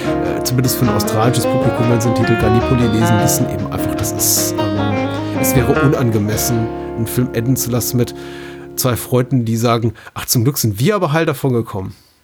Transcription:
<<
  \new Staff \with { instrumentName = "Grand piano" } { \time 4/4 \key des \major \tempo 4 = 153 <des' f' bes' ees''>2~ <des' f' bes' ees''>8 <des' f' bes' ees''>4. | <des' aes' bes' ges''>1 | <des' f' bes' ees''>1 | <des' aes' bes' ges''>2~ <des' aes' bes' ges''>8 <des' aes' bes' ges''>4. |
<ees' bes' des'' f''>1~ | <ees' bes' des'' f''>1 | }
  \new Staff \with { instrumentName = "Tenor saxophone" } { \time 4/4 \key des \major r2 aes8 a8 bes8 c'8 | \tuplet 3/2 { des'8 ees'8 des'8 } c'8 f'8 ges'8 ees'8 bes8 f8~ | f8 r2. ees'8 | \tuplet 3/2 { des'8 c'8 des'8 } ees'8 c'8 bes8 ees8 r4 |
r1 | r1 | }
  \new Staff \with { instrumentName = "Nylon-string guitar" } { \time 4/4 \key des \major << { <f bes ees'>4 r8 <f bes ees'>4. <f bes ees'>8 r8 | <ges bes des'>4. <ges bes des'>4. <ges bes des'>4 | <f bes ees'>4 r8 <f bes ees'>4. <f bes ees'>8 r8 | <ges bes des'>4 r8 <ges bes des'>4. <ges bes des'>8 r8 |
<des f bes ees'>1~ | <des f bes ees'>1 | } \\ { des2 aes,2 | aes,2 ees2 | des2 aes,2 | aes,2 ees2 |
r1 | r1 | } >> }
  \new Staff \with { instrumentName = "Upright bass" } { \clef bass \time 4/4 \key des \major des,2 aes,,8 aes,,4. | aes,,2 ees,8 ees,4. | des,2 aes,,8 aes,,4. | aes,,2 ees,8 ees,4. |
des,1~ | des,1 | }
  \new DrumStaff \with { instrumentName = "Drums" } \drummode { \time 4/4 <bd ss sn>8 sn8 sn8 <bd sn>8 <bd ss sn>8 sn8 <ss sn>8 <bd sn>8 | <bd sn>8 <ss sn>8 sn8 <bd sn>8 <bd sn>8 <ss sn>8 sn8 <bd sn>8 | <bd ss sn>8 sn8 sn8 <bd sn>8 <bd ss sn>8 sn8 <ss sn>8 <bd sn>8 | <bd sn>8 <ss sn>8 sn8 <bd sn>8 <bd sn>8 <ss sn>8 sn8 <bd sn>8 |
<cymc bd>4 r4 r4 r4 | r4 r4 r4 r4 | }
>>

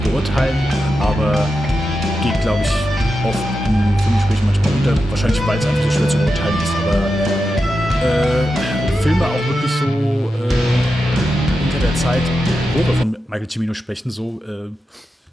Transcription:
<<
  \new Staff \with { instrumentName = "Lead electric guitar" } { \time 4/4 \key b \minor \tempo 4 = 92 r8 fis''8 g''8 a''8 g''8 g''4 e''8 | d''8 g''2 r4. | b'4. d''2 e''8 | e''8 fis''8 e''8 a'4. r4 |
r1 | }
  \new Staff \with { instrumentName = "Distorted electric guitar" } { \clef bass \time 4/4 \key b \minor g,8 cis4 d4 e4 g,8~ | g,8 b,4 g,4. cis8 g,8 | a,8 d4 e4 g4 a,8 | d4 b,8 g,8 b,8 d8 a,4 |
b,,4 d,8 fis,8 e,4 b,,4 | }
  \new Staff \with { instrumentName = "Distorted electric guitar" } { \clef bass \time 4/4 \key b \minor g,8 cis4 d4 e4 g,8~ | g,8 b,4 g,4. cis8 g,8 | a,8 d4 e4 g4 a,8 | d4 b,8 g,8 b,8 d8 a,4 |
b,,4 d,8 fis,8 e,4 b,,4 | }
  \new Staff \with { instrumentName = "Distorted electric guitar" } { \clef bass \time 4/4 \key b \minor r1 | r1 | r1 | r1 |
b,,4 d,8 fis,8 e,4 b,,4 | }
  \new Staff \with { instrumentName = "Fingered electric bass" } { \clef bass \time 4/4 \key b \minor g,,8 cis,4 d,4 e,4 g,,8~ | g,,8 b,,4 g,,4. cis,8 g,,8 | a,,8 d,4 e,4 g,4 a,,8 | d,4 b,,8 g,,8 r2 |
b,,,4 d,,8 fis,,8 e,,4 b,,,4 | }
  \new DrumStaff \with { instrumentName = "Drums" } \drummode { \time 4/4 <bd cymr>8 <bd cymr>8 <cymr sn>8 <bd cymr>8 cymr8 <bd cymr>8 <cymr sn>16 sn16 <bd cymr>8 | <bd cymr>8 <bd cymr>8 <cymr sn>8 <bd cymr>8 cymr8 cymr8 <cymr sn>16 sn16 <bd cymr>8 | <bd cymr>8 cymr8 <cymr sn>8 <bd cymr>8 cymr8 <bd cymr>8 <cymr sn>16 sn16 <bd cymr>8 | <bd cymr>8 cymr8 <cymr sn>8 <bd cymr>8 r4 r4 |
<cymc bd>8 cymc8 <cymc sn>8 <cymc bd>8 <cymc bd>8 cymc8 <cymc sn>8 cymc8 | }
>>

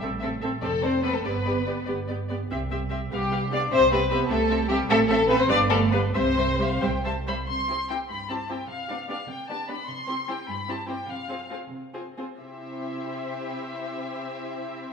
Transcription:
<<
  \new Staff \with { instrumentName = "Violin section" } { \time 6/8 \key c \major \tempo 4. = 97 r8 e''8 e''8 d''8 d''8 d''8 | d''8 d''8 d''8 d''8 d''8 d''8 | e''8 e''8 e''8 f''8 f''8 f''8 | e''8 e''8 e''8 e''8 e''8 e''8 |
e''8 e''8 e''8 f''8 f''8 f''8 | e''8 e''8 <e'' f''>8 <e'' g''>8 <e'' a''>8 <e'' b''>8 | c'''4 g''8 b''8 a''8 g''8 | f''4 f''8 g''8 a''8 b''8 |
c'''4 g''8 b''8 a''8 g''8 | f''4 r2 | e''2.~ | e''2. | }
  \new Staff \with { instrumentName = "Violin section" } { \time 6/8 \key c \major r4. a'8 c''8 b'16 a'16 | b'4. r4. | r4. g'4 d''8 | c''8 b'8 b'8 a'4 g'8 |
a'8 a'8 b'16 c''16 d''8 a'8 b'8 | c''4. r4. | r8 <g' c''>8 <g' c''>8 r8 <g' c''>8 <g' c''>8 | r8 <g' d''>8 <g' d''>8 r8 <g' d''>8 <g' d''>8 |
r8 <g' c''>8 <g' c''>8 r8 <g' c''>8 <g' c''>8 | r8 <aes' c''>8 <aes' c''>8 r8 <aes' c''>8 <aes' c''>8 | <g' c''>2.~ | <g' c''>2. | }
  \new Staff \with { instrumentName = "Viola section" } { \time 6/8 \key c \major <c' a'>8 <c' a'>8 <c' a'>8 <c' a'>8 <c' a'>8 <c' a'>8 | <b g'>8 <b g'>8 <b g'>8 <b g'>8 <b g'>8 <b g'>8 | <c' g'>8 <c' g'>8 <c' g'>8 <b g'>8 <b g'>8 <b g'>8 | <c' g'>8 <c' g'>8 <c' g'>8 <c' g'>8 <c' g'>8 <c' g'>8 |
<c' a'>8 <c' a'>8 <c' a'>8 <g b'>8 <g b'>8 <g b'>8 | <g c''>8 <g c''>8 <g c''>8 <g c''>8 <g c''>8 <g c''>8 | r8 <c' e'>8 <c' e'>8 r8 <c' e'>8 <c' e'>8 | r8 <b d'>8 <b d'>8 r8 <b d'>8 <b d'>8 |
r8 <c' e'>8 <c' e'>8 r8 <c' e'>8 <c' e'>8 | r8 <c' f'>8 <c' f'>8 r8 <c' f'>8 <c' f'>8 | <c' e'>2.~ | <c' e'>2. | }
  \new Staff \with { instrumentName = "Cello section" } { \time 6/8 \key c \major r4. a8 c'8 b16 a16 | b4. r4. | r4. g4 d'8 | c'8 b8 b8 a4 g8 |
a8 a8 b16 c'16 d'8 a8 b8 | c'4. r4. | c4. g,4. | c4. c4. |
c4. g,4. | c4. c4. | c2.~ | c2. | }
  \new Staff \with { instrumentName = "Double bass section" } { \clef bass \time 6/8 \key c \major a,,4. f,,4. | g,,4. g,,4. | c,4. c,4. | c,4. c,4. |
a,,4. g,,4. | c,4. c,4. | r2. | r2. |
r2. | r2. | r2. | r2. | }
>>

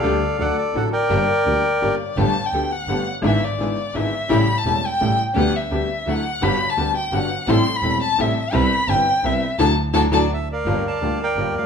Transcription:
<<
  \new Staff \with { instrumentName = "Violin" } { \time 3/4 \key g \minor \tempo 4 = 169 r2. | r2 d''4 | \key g \major a''8. g''8. fis''4 r8 | e''8 d''4. e''4 |
b''8. a''8. g''4 r8 | fis''8 e''4. fis''4 | b''8. a''8. g''8 fis''4 | c'''8. b''8. a''8 e''4 |
b''4 g''4 e''4 | a''8 r8 a''8 a''8 r4 | \key g \minor r2. | }
  \new Staff \with { instrumentName = "Bandoneon" } { \time 3/4 \key g \minor << { f''4 fis''8 d''8 fis''8 g''8~ | g''2~ g''8 r8 | \key g \major r2. | r2. |
r2. | r2. | r2. | r2. |
r2. | r4. d''8 e''8 f''8~ | \key g \minor f''8 a''4 g''4 f''8 | } \\ { <a' d''>4 <a' d''>4. <bes' d''>8~ | <bes' d''>2~ <bes' d''>8 r8 | r2. | r2. |
r2. | r2. | r2. | r2. |
r2. | r2 r8 <bes' d''>8~ | <bes' d''>8 <d'' f''>4 <bes' d''>4. | } >> }
  \new Staff \with { instrumentName = "String section" } { \time 3/4 \key g \minor <d' g' a'>8 r8 <d' fis' a'>8 r8 <d' fis' a'>8 r8 | <d' g' bes'>8 r8 <d' g' bes'>8 r8 <d' g' bes'>8 r8 | \key g \major <b g' a'>8 r8 <b g' a'>8 r8 <b g' a'>8 r8 | <d' e' gis'>8 r8 <d' e' gis'>8 r8 <d' e' gis'>8 r8 |
<a cis' g'>8 r8 <a cis' g'>8 r8 <a cis' g'>8 r8 | <b d' g'>8 r8 <b d' g'>8 r8 <d' e' fis'>8 r8 | <b fis' g'>8 r8 <b fis' g'>8 r8 <b fis' g'>8 r8 | <c' g' a'>8 r8 <c' g' a'>8 r8 <c' g' a'>8 r8 |
<c' e' b'>8 r8 <c' e' b'>8 r8 <c' e' b'>8 r8 | <d' fis' a'>8 r8 <d' fis' a'>8 <d' fis' a'>8 r4 | \key g \minor <f' g' bes'>8 r8 <f' g' bes'>8 r8 <f' g' bes'>8 r8 | }
  \new Staff \with { instrumentName = "Upright piano" } { \clef bass \time 3/4 \key g \minor <d, d g a g'>8 r8 <d, d fis a fis'>8 r8 <a,, a, d fis a fis'>8 r8 | <g,, g, d g bes g'>8 r8 <d, d g bes g'>8 r8 <g,, g, d g bes g'>8 r8 | \key g \major <g,, g, d a b g'>8 r8 <d, d a b g'>8 r8 <g,, g, d a b g'>8 r8 | <gis,, gis, d gis b e'>8 r8 <gis,, gis, d gis b e'>8 r8 <gis,, gis, d gis b e'>8 r8 |
<a,, a, cis g a e'>8 r8 <e,, e, cis g a e'>8 r8 <a,, a, cis g a e'>8 r8 | <d, d g b g'>8 r8 <d, d g b g'>8 r8 <d, d fis a e'>8 r8 | <g,, g, d g b fis'>8 r8 <d, d g b fis'>8 r8 <g,, g, d g b fis'>8 r8 | <a,, a, c g a e'>8 r8 <e,, e, c g a e'>8 r8 <a,, a, c g a e'>8 r8 |
<c, c g b e'>8 r8 <g,, g, c g b e'>8 r8 <c, c g b e'>8 r8 | <a, d fis>8 r8 <a, d fis>8 <a, d fis>8 r4 | \key g \minor <g,, g, d g bes f'>8 r8 <d, d g bes f'>8 r8 <g,, g, d g bes f'>8 r32 d,32 r16 | }
  \new Staff \with { instrumentName = "Double bass" } { \clef bass \time 3/4 \key g \minor d,8 r8 d,8 r8 a,,8 r8 | g,,8 r8 d,8 r8 g,,8 r8 | \key g \major g,,8 r8 d,8 r8 g,,8 r8 | gis,,8 r8 gis,,8 r8 gis,,8 r8 |
a,,8 r8 e,,8 r8 a,,8 r8 | d,8 r8 d,8 r8 d,8 r8 | g,,8 r8 d,8 r8 g,,8 r8 | a,,8 r8 e,,8 r8 a,,8 r8 |
c,8 r8 g,,8 r8 c,8 r8 | d,8 r8 d,8 d,8 r4 | \key g \minor g,,8 r8 d,8 r8 g,,8 ees,8 | }
>>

